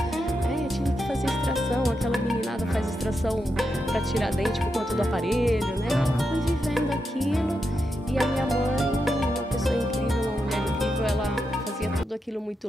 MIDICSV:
0, 0, Header, 1, 6, 480
1, 0, Start_track
1, 0, Tempo, 576923
1, 344, Time_signature, 4, 2, 24, 8
1, 10011, End_track
2, 0, Start_track
2, 0, Title_t, "Ambient pad"
2, 0, Program_c, 0, 92
2, 6106, Note_on_c, 0, 79, 76
2, 6107, Note_on_c, 0, 58, 82
2, 6107, Note_on_c, 0, 86, 85
2, 6109, Note_on_c, 0, 77, 80
2, 8006, Note_off_c, 0, 58, 0
2, 8006, Note_off_c, 0, 79, 0
2, 8006, Note_off_c, 0, 86, 0
2, 8007, Note_off_c, 0, 77, 0
2, 8028, Note_on_c, 0, 72, 80
2, 8029, Note_on_c, 0, 82, 75
2, 8030, Note_on_c, 0, 79, 74
2, 8030, Note_on_c, 0, 87, 93
2, 9927, Note_off_c, 0, 72, 0
2, 9927, Note_off_c, 0, 82, 0
2, 9928, Note_off_c, 0, 87, 0
2, 10011, Note_off_c, 0, 79, 0
2, 10011, End_track
3, 0, Start_track
3, 0, Title_t, "Nylon-string guitar"
3, 0, Program_c, 1, 24
3, 0, Note_on_c, 1, 65, 85
3, 93, Note_off_c, 1, 65, 0
3, 103, Note_on_c, 1, 65, 84
3, 820, Note_off_c, 1, 65, 0
3, 824, Note_on_c, 1, 67, 93
3, 1060, Note_on_c, 1, 70, 95
3, 1071, Note_off_c, 1, 67, 0
3, 1285, Note_off_c, 1, 70, 0
3, 1294, Note_on_c, 1, 72, 99
3, 1985, Note_off_c, 1, 72, 0
3, 2984, Note_on_c, 1, 72, 92
3, 3207, Note_off_c, 1, 72, 0
3, 3227, Note_on_c, 1, 70, 99
3, 3465, Note_on_c, 1, 67, 86
3, 3473, Note_off_c, 1, 70, 0
3, 3711, Note_off_c, 1, 67, 0
3, 3714, Note_on_c, 1, 65, 89
3, 3950, Note_on_c, 1, 69, 87
3, 3956, Note_off_c, 1, 65, 0
3, 4670, Note_off_c, 1, 69, 0
3, 4673, Note_on_c, 1, 70, 95
3, 4736, Note_off_c, 1, 70, 0
3, 4915, Note_on_c, 1, 74, 104
3, 5151, Note_off_c, 1, 74, 0
3, 5154, Note_on_c, 1, 70, 96
3, 5836, Note_off_c, 1, 70, 0
3, 6842, Note_on_c, 1, 74, 98
3, 7076, Note_off_c, 1, 74, 0
3, 7079, Note_on_c, 1, 77, 111
3, 7311, Note_off_c, 1, 77, 0
3, 7321, Note_on_c, 1, 77, 100
3, 7384, Note_off_c, 1, 77, 0
3, 7554, Note_on_c, 1, 74, 101
3, 7996, Note_off_c, 1, 74, 0
3, 8035, Note_on_c, 1, 72, 106
3, 8403, Note_off_c, 1, 72, 0
3, 8406, Note_on_c, 1, 70, 88
3, 8726, Note_off_c, 1, 70, 0
3, 8756, Note_on_c, 1, 70, 90
3, 8974, Note_off_c, 1, 70, 0
3, 8991, Note_on_c, 1, 72, 95
3, 9674, Note_off_c, 1, 72, 0
3, 10011, End_track
4, 0, Start_track
4, 0, Title_t, "Tine electric piano"
4, 0, Program_c, 2, 4
4, 0, Control_c, 2, 64, 127
4, 0, Note_on_c, 2, 55, 99
4, 0, Note_on_c, 2, 58, 92
4, 0, Note_on_c, 2, 62, 88
4, 0, Note_on_c, 2, 65, 91
4, 0, Note_on_c, 2, 69, 96
4, 0, Note_on_c, 2, 70, 107
4, 308, Note_off_c, 2, 55, 0
4, 313, Note_off_c, 2, 58, 0
4, 319, Note_off_c, 2, 62, 0
4, 324, Note_off_c, 2, 65, 0
4, 325, Note_on_c, 2, 55, 83
4, 330, Note_off_c, 2, 70, 0
4, 336, Note_on_c, 2, 60, 75
4, 347, Note_on_c, 2, 62, 74
4, 355, Control_c, 2, 64, 0
4, 357, Note_on_c, 2, 63, 77
4, 360, Note_off_c, 2, 69, 0
4, 370, Note_on_c, 2, 70, 88
4, 493, Control_c, 2, 64, 127
4, 1028, Note_off_c, 2, 55, 0
4, 1033, Note_off_c, 2, 60, 0
4, 1039, Note_off_c, 2, 62, 0
4, 1042, Note_on_c, 2, 55, 93
4, 1044, Note_off_c, 2, 63, 0
4, 1050, Note_off_c, 2, 70, 0
4, 1053, Note_on_c, 2, 60, 80
4, 1064, Note_on_c, 2, 62, 81
4, 1076, Note_on_c, 2, 63, 86
4, 1086, Note_on_c, 2, 70, 101
4, 2226, Note_off_c, 2, 55, 0
4, 2232, Note_off_c, 2, 60, 0
4, 2237, Note_off_c, 2, 62, 0
4, 2238, Note_on_c, 2, 55, 95
4, 2243, Note_off_c, 2, 63, 0
4, 2248, Note_off_c, 2, 70, 0
4, 2251, Note_on_c, 2, 60, 86
4, 2262, Note_on_c, 2, 63, 87
4, 2273, Control_c, 2, 64, 0
4, 2273, Note_on_c, 2, 65, 81
4, 2284, Note_on_c, 2, 69, 100
4, 2438, Control_c, 2, 64, 127
4, 2944, Note_off_c, 2, 55, 0
4, 2951, Note_off_c, 2, 60, 0
4, 2956, Note_off_c, 2, 63, 0
4, 2960, Note_on_c, 2, 55, 99
4, 2962, Note_off_c, 2, 65, 0
4, 2967, Note_off_c, 2, 69, 0
4, 2972, Note_on_c, 2, 60, 92
4, 2983, Note_on_c, 2, 63, 89
4, 2993, Note_on_c, 2, 65, 91
4, 3004, Note_on_c, 2, 72, 111
4, 4145, Note_off_c, 2, 55, 0
4, 4151, Note_off_c, 2, 60, 0
4, 4157, Note_off_c, 2, 63, 0
4, 4161, Note_on_c, 2, 58, 80
4, 4162, Note_off_c, 2, 65, 0
4, 4167, Note_off_c, 2, 72, 0
4, 4171, Note_on_c, 2, 60, 74
4, 4183, Note_on_c, 2, 62, 74
4, 4193, Note_on_c, 2, 65, 75
4, 4195, Control_c, 2, 64, 0
4, 4204, Note_on_c, 2, 69, 91
4, 4342, Control_c, 2, 64, 127
4, 4866, Note_off_c, 2, 58, 0
4, 4871, Note_off_c, 2, 60, 0
4, 4877, Note_off_c, 2, 62, 0
4, 4882, Note_off_c, 2, 65, 0
4, 4883, Note_on_c, 2, 58, 96
4, 4887, Note_off_c, 2, 69, 0
4, 4892, Note_on_c, 2, 60, 81
4, 4903, Note_on_c, 2, 62, 84
4, 4915, Note_on_c, 2, 65, 87
4, 4926, Note_on_c, 2, 81, 104
4, 6067, Note_off_c, 2, 58, 0
4, 6071, Note_off_c, 2, 60, 0
4, 6077, Note_off_c, 2, 62, 0
4, 6083, Note_off_c, 2, 65, 0
4, 6086, Note_on_c, 2, 55, 90
4, 6088, Note_off_c, 2, 81, 0
4, 6097, Note_on_c, 2, 58, 82
4, 6107, Note_on_c, 2, 62, 77
4, 6114, Control_c, 2, 64, 0
4, 6116, Note_on_c, 2, 65, 82
4, 6128, Note_on_c, 2, 69, 101
4, 6262, Control_c, 2, 64, 127
4, 6788, Note_off_c, 2, 55, 0
4, 6794, Note_off_c, 2, 58, 0
4, 6799, Note_off_c, 2, 62, 0
4, 6802, Note_on_c, 2, 55, 105
4, 6803, Note_off_c, 2, 65, 0
4, 6809, Note_off_c, 2, 69, 0
4, 6813, Note_on_c, 2, 58, 91
4, 6823, Note_on_c, 2, 62, 89
4, 6834, Note_on_c, 2, 65, 93
4, 6845, Note_on_c, 2, 70, 110
4, 7986, Note_off_c, 2, 55, 0
4, 7992, Note_off_c, 2, 58, 0
4, 7997, Note_off_c, 2, 62, 0
4, 8001, Note_on_c, 2, 55, 85
4, 8002, Note_off_c, 2, 65, 0
4, 8008, Note_off_c, 2, 70, 0
4, 8013, Note_on_c, 2, 60, 82
4, 8023, Note_on_c, 2, 62, 82
4, 8033, Control_c, 2, 64, 0
4, 8036, Note_on_c, 2, 63, 76
4, 8045, Note_on_c, 2, 70, 89
4, 8200, Control_c, 2, 64, 127
4, 8706, Note_off_c, 2, 55, 0
4, 8712, Note_off_c, 2, 60, 0
4, 8717, Note_off_c, 2, 62, 0
4, 8720, Note_on_c, 2, 55, 96
4, 8723, Note_off_c, 2, 63, 0
4, 8728, Note_off_c, 2, 70, 0
4, 8731, Note_on_c, 2, 60, 86
4, 8743, Note_on_c, 2, 62, 87
4, 8755, Note_on_c, 2, 63, 92
4, 8763, Note_on_c, 2, 70, 108
4, 9905, Note_off_c, 2, 55, 0
4, 9911, Note_off_c, 2, 60, 0
4, 9917, Note_off_c, 2, 62, 0
4, 9922, Note_on_c, 2, 55, 99
4, 9923, Note_off_c, 2, 63, 0
4, 9927, Note_off_c, 2, 70, 0
4, 9933, Note_on_c, 2, 60, 89
4, 9944, Note_on_c, 2, 63, 83
4, 9953, Control_c, 2, 64, 0
4, 9957, Note_on_c, 2, 65, 90
4, 9967, Note_on_c, 2, 69, 102
4, 10011, Note_off_c, 2, 55, 0
4, 10011, Note_off_c, 2, 60, 0
4, 10011, Note_off_c, 2, 63, 0
4, 10011, Note_off_c, 2, 65, 0
4, 10011, Note_off_c, 2, 69, 0
4, 10011, End_track
5, 0, Start_track
5, 0, Title_t, "Fretless electric bass"
5, 0, Program_c, 3, 35
5, 228, Note_on_c, 3, 36, 92
5, 524, Note_off_c, 3, 36, 0
5, 582, Note_on_c, 3, 36, 92
5, 885, Note_off_c, 3, 36, 0
5, 950, Note_on_c, 3, 36, 94
5, 1245, Note_off_c, 3, 36, 0
5, 1303, Note_on_c, 3, 36, 78
5, 1605, Note_off_c, 3, 36, 0
5, 1670, Note_on_c, 3, 36, 114
5, 1965, Note_off_c, 3, 36, 0
5, 2149, Note_on_c, 3, 41, 97
5, 2444, Note_off_c, 3, 41, 0
5, 2497, Note_on_c, 3, 29, 89
5, 2803, Note_off_c, 3, 29, 0
5, 2867, Note_on_c, 3, 29, 100
5, 3163, Note_off_c, 3, 29, 0
5, 3218, Note_on_c, 3, 29, 78
5, 3523, Note_off_c, 3, 29, 0
5, 3589, Note_on_c, 3, 29, 108
5, 3884, Note_off_c, 3, 29, 0
5, 4070, Note_on_c, 3, 46, 100
5, 4365, Note_off_c, 3, 46, 0
5, 4420, Note_on_c, 3, 34, 89
5, 4724, Note_off_c, 3, 34, 0
5, 4791, Note_on_c, 3, 34, 93
5, 5086, Note_off_c, 3, 34, 0
5, 5144, Note_on_c, 3, 34, 78
5, 5446, Note_off_c, 3, 34, 0
5, 5511, Note_on_c, 3, 34, 108
5, 5805, Note_off_c, 3, 34, 0
5, 5989, Note_on_c, 3, 43, 88
5, 6284, Note_off_c, 3, 43, 0
5, 6341, Note_on_c, 3, 31, 93
5, 6644, Note_off_c, 3, 31, 0
5, 6714, Note_on_c, 3, 31, 101
5, 7007, Note_off_c, 3, 31, 0
5, 7063, Note_on_c, 3, 31, 82
5, 7365, Note_off_c, 3, 31, 0
5, 7429, Note_on_c, 3, 31, 109
5, 7724, Note_off_c, 3, 31, 0
5, 7910, Note_on_c, 3, 36, 99
5, 8205, Note_off_c, 3, 36, 0
5, 8261, Note_on_c, 3, 36, 90
5, 8565, Note_off_c, 3, 36, 0
5, 8630, Note_on_c, 3, 36, 102
5, 8925, Note_off_c, 3, 36, 0
5, 8979, Note_on_c, 3, 36, 80
5, 9283, Note_off_c, 3, 36, 0
5, 9349, Note_on_c, 3, 36, 116
5, 9644, Note_off_c, 3, 36, 0
5, 9831, Note_on_c, 3, 41, 100
5, 10011, Note_off_c, 3, 41, 0
5, 10011, End_track
6, 0, Start_track
6, 0, Title_t, "Drums"
6, 0, Note_on_c, 9, 82, 33
6, 80, Note_off_c, 9, 82, 0
6, 107, Note_on_c, 9, 46, 85
6, 190, Note_off_c, 9, 46, 0
6, 234, Note_on_c, 9, 64, 85
6, 237, Note_on_c, 9, 82, 68
6, 317, Note_off_c, 9, 64, 0
6, 321, Note_off_c, 9, 82, 0
6, 342, Note_on_c, 9, 36, 118
6, 349, Note_on_c, 9, 82, 56
6, 426, Note_off_c, 9, 36, 0
6, 432, Note_off_c, 9, 82, 0
6, 477, Note_on_c, 9, 82, 36
6, 560, Note_off_c, 9, 82, 0
6, 585, Note_on_c, 9, 46, 87
6, 668, Note_off_c, 9, 46, 0
6, 711, Note_on_c, 9, 36, 106
6, 711, Note_on_c, 9, 64, 88
6, 716, Note_on_c, 9, 82, 63
6, 794, Note_off_c, 9, 36, 0
6, 794, Note_off_c, 9, 64, 0
6, 799, Note_off_c, 9, 82, 0
6, 826, Note_on_c, 9, 82, 51
6, 909, Note_off_c, 9, 82, 0
6, 954, Note_on_c, 9, 82, 34
6, 1037, Note_off_c, 9, 82, 0
6, 1063, Note_on_c, 9, 46, 94
6, 1146, Note_off_c, 9, 46, 0
6, 1191, Note_on_c, 9, 36, 63
6, 1192, Note_on_c, 9, 63, 77
6, 1193, Note_on_c, 9, 82, 69
6, 1274, Note_off_c, 9, 36, 0
6, 1275, Note_off_c, 9, 63, 0
6, 1276, Note_off_c, 9, 82, 0
6, 1306, Note_on_c, 9, 82, 61
6, 1389, Note_off_c, 9, 82, 0
6, 1434, Note_on_c, 9, 82, 33
6, 1517, Note_off_c, 9, 82, 0
6, 1542, Note_on_c, 9, 36, 102
6, 1542, Note_on_c, 9, 46, 94
6, 1544, Note_on_c, 9, 63, 87
6, 1625, Note_off_c, 9, 36, 0
6, 1625, Note_off_c, 9, 46, 0
6, 1627, Note_off_c, 9, 63, 0
6, 1674, Note_on_c, 9, 64, 87
6, 1674, Note_on_c, 9, 82, 72
6, 1757, Note_off_c, 9, 64, 0
6, 1757, Note_off_c, 9, 82, 0
6, 1782, Note_on_c, 9, 37, 81
6, 1784, Note_on_c, 9, 82, 59
6, 1866, Note_off_c, 9, 37, 0
6, 1867, Note_off_c, 9, 82, 0
6, 1913, Note_on_c, 9, 77, 72
6, 1915, Note_on_c, 9, 82, 31
6, 1997, Note_off_c, 9, 77, 0
6, 1998, Note_off_c, 9, 82, 0
6, 2025, Note_on_c, 9, 46, 87
6, 2108, Note_off_c, 9, 46, 0
6, 2155, Note_on_c, 9, 82, 67
6, 2238, Note_off_c, 9, 82, 0
6, 2261, Note_on_c, 9, 36, 120
6, 2267, Note_on_c, 9, 82, 56
6, 2345, Note_off_c, 9, 36, 0
6, 2350, Note_off_c, 9, 82, 0
6, 2395, Note_on_c, 9, 82, 35
6, 2478, Note_off_c, 9, 82, 0
6, 2501, Note_on_c, 9, 46, 83
6, 2584, Note_off_c, 9, 46, 0
6, 2631, Note_on_c, 9, 36, 100
6, 2634, Note_on_c, 9, 82, 64
6, 2714, Note_off_c, 9, 36, 0
6, 2717, Note_off_c, 9, 82, 0
6, 2746, Note_on_c, 9, 82, 56
6, 2830, Note_off_c, 9, 82, 0
6, 2877, Note_on_c, 9, 82, 37
6, 2960, Note_off_c, 9, 82, 0
6, 2987, Note_on_c, 9, 37, 79
6, 2987, Note_on_c, 9, 46, 90
6, 2987, Note_on_c, 9, 77, 61
6, 3070, Note_off_c, 9, 37, 0
6, 3070, Note_off_c, 9, 46, 0
6, 3070, Note_off_c, 9, 77, 0
6, 3112, Note_on_c, 9, 63, 91
6, 3117, Note_on_c, 9, 82, 71
6, 3196, Note_off_c, 9, 63, 0
6, 3200, Note_off_c, 9, 82, 0
6, 3228, Note_on_c, 9, 82, 57
6, 3311, Note_off_c, 9, 82, 0
6, 3357, Note_on_c, 9, 82, 36
6, 3440, Note_off_c, 9, 82, 0
6, 3461, Note_on_c, 9, 64, 74
6, 3465, Note_on_c, 9, 46, 90
6, 3465, Note_on_c, 9, 63, 85
6, 3544, Note_off_c, 9, 64, 0
6, 3548, Note_off_c, 9, 46, 0
6, 3548, Note_off_c, 9, 63, 0
6, 3589, Note_on_c, 9, 64, 85
6, 3596, Note_on_c, 9, 82, 74
6, 3672, Note_off_c, 9, 64, 0
6, 3679, Note_off_c, 9, 82, 0
6, 3705, Note_on_c, 9, 37, 76
6, 3706, Note_on_c, 9, 82, 60
6, 3788, Note_off_c, 9, 37, 0
6, 3789, Note_off_c, 9, 82, 0
6, 3831, Note_on_c, 9, 36, 117
6, 3836, Note_on_c, 9, 77, 74
6, 3837, Note_on_c, 9, 82, 32
6, 3914, Note_off_c, 9, 36, 0
6, 3919, Note_off_c, 9, 77, 0
6, 3920, Note_off_c, 9, 82, 0
6, 3944, Note_on_c, 9, 46, 87
6, 4027, Note_off_c, 9, 46, 0
6, 4076, Note_on_c, 9, 82, 75
6, 4078, Note_on_c, 9, 64, 90
6, 4159, Note_off_c, 9, 82, 0
6, 4161, Note_off_c, 9, 64, 0
6, 4182, Note_on_c, 9, 36, 125
6, 4187, Note_on_c, 9, 82, 58
6, 4265, Note_off_c, 9, 36, 0
6, 4270, Note_off_c, 9, 82, 0
6, 4315, Note_on_c, 9, 82, 34
6, 4398, Note_off_c, 9, 82, 0
6, 4425, Note_on_c, 9, 46, 86
6, 4508, Note_off_c, 9, 46, 0
6, 4551, Note_on_c, 9, 36, 98
6, 4553, Note_on_c, 9, 64, 75
6, 4553, Note_on_c, 9, 82, 65
6, 4635, Note_off_c, 9, 36, 0
6, 4636, Note_off_c, 9, 64, 0
6, 4636, Note_off_c, 9, 82, 0
6, 4665, Note_on_c, 9, 82, 54
6, 4748, Note_off_c, 9, 82, 0
6, 4798, Note_on_c, 9, 82, 36
6, 4882, Note_off_c, 9, 82, 0
6, 4908, Note_on_c, 9, 46, 87
6, 4991, Note_off_c, 9, 46, 0
6, 5032, Note_on_c, 9, 36, 64
6, 5038, Note_on_c, 9, 82, 64
6, 5040, Note_on_c, 9, 63, 85
6, 5115, Note_off_c, 9, 36, 0
6, 5121, Note_off_c, 9, 82, 0
6, 5123, Note_off_c, 9, 63, 0
6, 5149, Note_on_c, 9, 82, 59
6, 5232, Note_off_c, 9, 82, 0
6, 5280, Note_on_c, 9, 82, 34
6, 5363, Note_off_c, 9, 82, 0
6, 5381, Note_on_c, 9, 63, 92
6, 5383, Note_on_c, 9, 36, 110
6, 5387, Note_on_c, 9, 46, 85
6, 5464, Note_off_c, 9, 63, 0
6, 5467, Note_off_c, 9, 36, 0
6, 5470, Note_off_c, 9, 46, 0
6, 5516, Note_on_c, 9, 64, 71
6, 5520, Note_on_c, 9, 82, 72
6, 5599, Note_off_c, 9, 64, 0
6, 5603, Note_off_c, 9, 82, 0
6, 5629, Note_on_c, 9, 37, 80
6, 5631, Note_on_c, 9, 82, 57
6, 5713, Note_off_c, 9, 37, 0
6, 5714, Note_off_c, 9, 82, 0
6, 5756, Note_on_c, 9, 77, 71
6, 5758, Note_on_c, 9, 82, 32
6, 5839, Note_off_c, 9, 77, 0
6, 5841, Note_off_c, 9, 82, 0
6, 5867, Note_on_c, 9, 46, 82
6, 5951, Note_off_c, 9, 46, 0
6, 5999, Note_on_c, 9, 82, 72
6, 6082, Note_off_c, 9, 82, 0
6, 6104, Note_on_c, 9, 36, 114
6, 6110, Note_on_c, 9, 82, 56
6, 6187, Note_off_c, 9, 36, 0
6, 6193, Note_off_c, 9, 82, 0
6, 6238, Note_on_c, 9, 82, 34
6, 6321, Note_off_c, 9, 82, 0
6, 6347, Note_on_c, 9, 46, 85
6, 6430, Note_off_c, 9, 46, 0
6, 6473, Note_on_c, 9, 36, 106
6, 6477, Note_on_c, 9, 82, 64
6, 6556, Note_off_c, 9, 36, 0
6, 6560, Note_off_c, 9, 82, 0
6, 6589, Note_on_c, 9, 82, 54
6, 6672, Note_off_c, 9, 82, 0
6, 6717, Note_on_c, 9, 82, 33
6, 6801, Note_off_c, 9, 82, 0
6, 6825, Note_on_c, 9, 37, 79
6, 6825, Note_on_c, 9, 46, 82
6, 6825, Note_on_c, 9, 77, 63
6, 6909, Note_off_c, 9, 37, 0
6, 6909, Note_off_c, 9, 46, 0
6, 6909, Note_off_c, 9, 77, 0
6, 6953, Note_on_c, 9, 63, 78
6, 6959, Note_on_c, 9, 82, 67
6, 7037, Note_off_c, 9, 63, 0
6, 7042, Note_off_c, 9, 82, 0
6, 7069, Note_on_c, 9, 82, 55
6, 7152, Note_off_c, 9, 82, 0
6, 7197, Note_on_c, 9, 82, 32
6, 7280, Note_off_c, 9, 82, 0
6, 7303, Note_on_c, 9, 63, 87
6, 7306, Note_on_c, 9, 64, 72
6, 7307, Note_on_c, 9, 46, 89
6, 7386, Note_off_c, 9, 63, 0
6, 7390, Note_off_c, 9, 46, 0
6, 7390, Note_off_c, 9, 64, 0
6, 7436, Note_on_c, 9, 82, 66
6, 7437, Note_on_c, 9, 64, 68
6, 7520, Note_off_c, 9, 64, 0
6, 7520, Note_off_c, 9, 82, 0
6, 7548, Note_on_c, 9, 37, 75
6, 7549, Note_on_c, 9, 82, 58
6, 7631, Note_off_c, 9, 37, 0
6, 7633, Note_off_c, 9, 82, 0
6, 7673, Note_on_c, 9, 36, 109
6, 7674, Note_on_c, 9, 77, 73
6, 7676, Note_on_c, 9, 82, 32
6, 7756, Note_off_c, 9, 36, 0
6, 7758, Note_off_c, 9, 77, 0
6, 7759, Note_off_c, 9, 82, 0
6, 7786, Note_on_c, 9, 46, 81
6, 7869, Note_off_c, 9, 46, 0
6, 7914, Note_on_c, 9, 64, 86
6, 7917, Note_on_c, 9, 82, 69
6, 7997, Note_off_c, 9, 64, 0
6, 8000, Note_off_c, 9, 82, 0
6, 8024, Note_on_c, 9, 36, 113
6, 8030, Note_on_c, 9, 82, 54
6, 8107, Note_off_c, 9, 36, 0
6, 8113, Note_off_c, 9, 82, 0
6, 8156, Note_on_c, 9, 82, 34
6, 8240, Note_off_c, 9, 82, 0
6, 8265, Note_on_c, 9, 46, 85
6, 8348, Note_off_c, 9, 46, 0
6, 8392, Note_on_c, 9, 36, 104
6, 8396, Note_on_c, 9, 82, 59
6, 8400, Note_on_c, 9, 64, 82
6, 8475, Note_off_c, 9, 36, 0
6, 8479, Note_off_c, 9, 82, 0
6, 8483, Note_off_c, 9, 64, 0
6, 8509, Note_on_c, 9, 82, 49
6, 8592, Note_off_c, 9, 82, 0
6, 8635, Note_on_c, 9, 82, 33
6, 8718, Note_off_c, 9, 82, 0
6, 8746, Note_on_c, 9, 46, 93
6, 8830, Note_off_c, 9, 46, 0
6, 8872, Note_on_c, 9, 36, 62
6, 8876, Note_on_c, 9, 82, 64
6, 8879, Note_on_c, 9, 63, 80
6, 8955, Note_off_c, 9, 36, 0
6, 8959, Note_off_c, 9, 82, 0
6, 8962, Note_off_c, 9, 63, 0
6, 8987, Note_on_c, 9, 82, 54
6, 9070, Note_off_c, 9, 82, 0
6, 9117, Note_on_c, 9, 82, 32
6, 9200, Note_off_c, 9, 82, 0
6, 9222, Note_on_c, 9, 36, 95
6, 9223, Note_on_c, 9, 46, 88
6, 9230, Note_on_c, 9, 63, 87
6, 9306, Note_off_c, 9, 36, 0
6, 9307, Note_off_c, 9, 46, 0
6, 9314, Note_off_c, 9, 63, 0
6, 9356, Note_on_c, 9, 64, 69
6, 9357, Note_on_c, 9, 82, 67
6, 9439, Note_off_c, 9, 64, 0
6, 9440, Note_off_c, 9, 82, 0
6, 9465, Note_on_c, 9, 37, 74
6, 9467, Note_on_c, 9, 82, 52
6, 9549, Note_off_c, 9, 37, 0
6, 9550, Note_off_c, 9, 82, 0
6, 9596, Note_on_c, 9, 77, 75
6, 9597, Note_on_c, 9, 82, 30
6, 9679, Note_off_c, 9, 77, 0
6, 9681, Note_off_c, 9, 82, 0
6, 9706, Note_on_c, 9, 46, 80
6, 9789, Note_off_c, 9, 46, 0
6, 9838, Note_on_c, 9, 82, 65
6, 9921, Note_off_c, 9, 82, 0
6, 9941, Note_on_c, 9, 36, 110
6, 9948, Note_on_c, 9, 82, 50
6, 10011, Note_off_c, 9, 36, 0
6, 10011, Note_off_c, 9, 82, 0
6, 10011, End_track
0, 0, End_of_file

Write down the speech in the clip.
É, tive que fazer extração. Aquela meninada faz extração para tirar dente por conta do aparelho, né? E Aham. eu fui vivendo aquilo. E a minha mãe, uma pessoa incrível, uma mulher incrível, ela fazia tudo aquilo muito